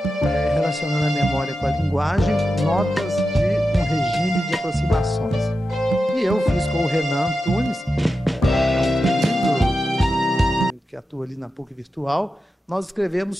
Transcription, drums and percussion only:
0.05 high conga
0.23 muted conga, low conga
1.22 high conga
2.18 kick, closed hi-hat, low conga
2.39 closed hi-hat
2.58 closed hi-hat, muted conga
2.78 high conga
2.96 cross-stick, closed hi-hat, muted conga
3.18 closed hi-hat, high conga
3.35 kick, closed hi-hat, low conga
3.75 kick, closed hi-hat
4.13 closed hi-hat, muted conga
4.35 high conga
4.53 cross-stick, closed hi-hat
4.92 kick, closed hi-hat
5.31 low conga
5.91 high conga
6.09 muted conga
6.30 high conga
6.48 kick, muted conga, low conga
7.48 high conga
7.66 muted conga
8.05 snare
8.27 snare
8.42 kick, crash, low conga
8.83 closed hi-hat
9.04 snare, high conga
9.22 snare, closed hi-hat, tambourine, muted conga
9.43 closed hi-hat, high conga
9.61 kick, closed hi-hat, muted conga, low conga
10.00 kick, closed hi-hat
10.39 kick, closed hi-hat, muted conga
10.61 high conga

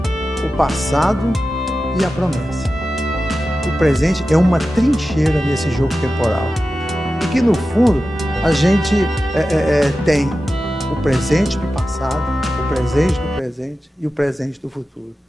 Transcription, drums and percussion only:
0.04 kick, closed hi-hat, mid tom
0.37 closed hi-hat
0.70 snare, closed hi-hat
1.02 closed hi-hat
1.35 kick, closed hi-hat
1.68 closed hi-hat
2.00 snare, closed hi-hat
2.33 closed hi-hat
2.65 kick, closed hi-hat, mid tom
2.98 closed hi-hat
3.31 snare, closed hi-hat
3.63 closed hi-hat
3.96 kick, closed hi-hat
4.28 closed hi-hat
4.61 snare, closed hi-hat
4.77 mid tom
4.93 closed hi-hat
5.10 mid tom
5.26 kick, closed hi-hat, mid tom
5.59 closed hi-hat
5.91 snare, closed hi-hat
6.24 closed hi-hat
6.56 kick, closed hi-hat
6.89 closed hi-hat
7.22 snare, closed hi-hat
7.54 closed hi-hat
7.87 kick, closed hi-hat, mid tom
8.19 closed hi-hat
8.52 snare, closed hi-hat
8.85 closed hi-hat
9.17 kick, closed hi-hat
9.50 closed hi-hat
9.83 snare, closed hi-hat
9.99 mid tom
10.15 closed hi-hat
10.32 mid tom
10.48 kick, closed hi-hat, mid tom
10.81 closed hi-hat
11.13 snare, closed hi-hat
11.46 closed hi-hat
11.78 kick, closed hi-hat
12.11 closed hi-hat
12.44 snare, closed hi-hat
12.76 closed hi-hat
13.09 kick, closed hi-hat, mid tom

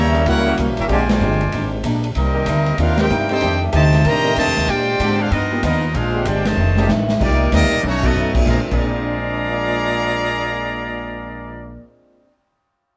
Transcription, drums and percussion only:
0.15 ride
0.26 kick, ride
0.57 kick, hi-hat pedal, ride
0.77 ride
0.89 kick, ride
1.09 snare, ride
1.21 hi-hat pedal
1.41 ride
1.52 kick, ride
1.84 kick, hi-hat pedal, ride
2.04 ride
2.15 kick, ride
2.46 kick, hi-hat pedal, ride
2.66 ride
2.78 kick, ride
2.97 snare, ride
3.09 hi-hat pedal
3.29 ride
3.41 kick, ride
3.73 kick, hi-hat pedal, ride
3.93 snare, ride
4.05 kick, ride
4.36 kick, hi-hat pedal, ride
4.57 snare, ride
4.68 kick, ride
5.00 kick, hi-hat pedal, ride
5.31 kick, ride
5.63 kick, hi-hat pedal, ride
5.94 kick, ride
6.25 kick, hi-hat pedal, ride
6.45 snare, ride
6.77 snare
6.88 snare, hi-hat pedal
7.09 snare
7.21 kick, crash
7.52 kick, snare, hi-hat pedal, ride
7.71 ride
7.83 high tom
8.03 kick, crash
8.14 hi-hat pedal
8.35 kick, crash
8.46 kick, snare
8.71 kick, crash

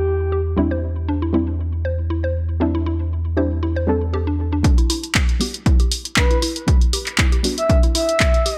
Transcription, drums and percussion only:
4.64 kick, closed hi-hat
4.78 closed hi-hat
4.90 open hi-hat
5.04 closed hi-hat
5.15 kick, clap, closed hi-hat
5.29 closed hi-hat
5.41 open hi-hat
5.54 closed hi-hat
5.66 kick, closed hi-hat
5.80 closed hi-hat
5.92 open hi-hat
6.05 closed hi-hat
6.16 kick, clap, closed hi-hat
6.31 closed hi-hat
6.42 open hi-hat
6.56 closed hi-hat
6.68 kick, closed hi-hat
6.81 closed hi-hat
6.93 open hi-hat
7.06 clap, closed hi-hat
7.18 kick, clap, closed hi-hat
7.32 closed hi-hat
7.44 open hi-hat
7.58 closed hi-hat
7.69 kick, closed hi-hat
7.83 closed hi-hat
7.95 open hi-hat
8.09 closed hi-hat
8.20 kick, clap, closed hi-hat
8.34 closed hi-hat
8.46 open hi-hat

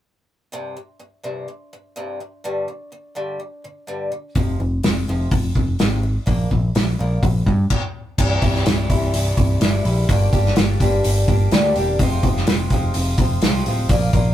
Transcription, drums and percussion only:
4.35 kick, open hi-hat
4.83 snare, open hi-hat
5.31 kick, open hi-hat
5.55 kick
5.79 snare, open hi-hat
6.27 kick, open hi-hat
6.51 kick
6.75 snare, open hi-hat
7.23 kick, open hi-hat
7.47 kick
7.70 kick, crash
8.18 kick, crash
8.42 kick, open hi-hat
8.55 snare
8.66 snare, open hi-hat
8.90 kick, open hi-hat
9.14 open hi-hat
9.37 kick, open hi-hat
9.61 snare, open hi-hat
9.85 open hi-hat
10.09 kick, open hi-hat
10.33 kick, open hi-hat
10.46 snare
10.56 snare, open hi-hat
10.80 kick, open hi-hat
11.04 open hi-hat
11.28 kick, open hi-hat
11.51 snare, open hi-hat
11.76 open hi-hat
11.99 kick, open hi-hat
12.23 kick, open hi-hat
12.36 snare
12.47 snare, open hi-hat
12.70 kick, open hi-hat
12.94 open hi-hat
13.18 kick, open hi-hat
13.42 snare, open hi-hat
13.66 open hi-hat
13.89 kick, open hi-hat
14.13 kick, open hi-hat

